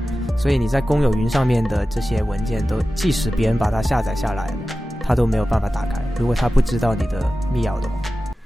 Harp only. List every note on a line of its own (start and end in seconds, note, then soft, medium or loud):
0.00 0.28 F5 medium
0.29 2.14 D5 medium
0.50 1.39 A#5 medium
1.33 2.78 A5 medium
1.97 3.52 G5 medium
3.85 5.30 A5 loud
4.69 6.25 G5 medium
5.32 6.99 F5 medium
7.01 8.33 D#5 medium
7.21 8.10 A#5 medium
8.04 8.33 A5 medium